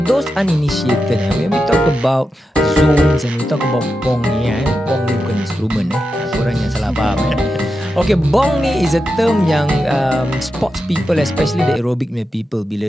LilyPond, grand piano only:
<<
  \new Staff \with { instrumentName = "Grand piano" } { \time 4/4 \key aes \lydian \tempo 4 = 143 <ees' g' bes' ees''>8 r4. <g' d'' ees'' g''>4. <aes' des'' f'' aes''>8 | <f' aes' bes'>8 r4. <ees' g' bes'>8 <ees' g' bes'>8 <ees' g' bes'>8 r8 | r8 <c'' g'' aes'' c'''>4. <aes' d'' ees'' aes''>8 r8 <bes' ees'' g'' bes''>8 <g' ces'' d'' g''>8~ | <g' ces'' d'' g''>4 r4 <b' g'' aes'' b''>8 <g' b' d'' g''>4. |
r4 <c'' ees'' g'' c'''>8 <g' c'' ees'' g''>4. r4 | fes''8 ges''8 aes''8 a''8 bes''8 aes''8 ges''8 ees''8~ | ees''2 r4 <aes' aes''>8 <fis' b' dis'' fis''>8 | }
  \new Staff \with { instrumentName = "Grand piano" } { \time 4/4 \key aes \lydian r4. <f g d'>8 r2 | r1 | <d g bes c'>2~ <d g bes c'>8 <d g bes c'>8 r4 | <f aes b>8 r2. r8 |
r8 <ees bes d''>2.~ <ees bes d''>8 | <fes ces' ees'>2 <fes aes bes ees'>8 r4. | <dis ais cis'>8 r2 <dis ais cis'>8 r4 | }
>>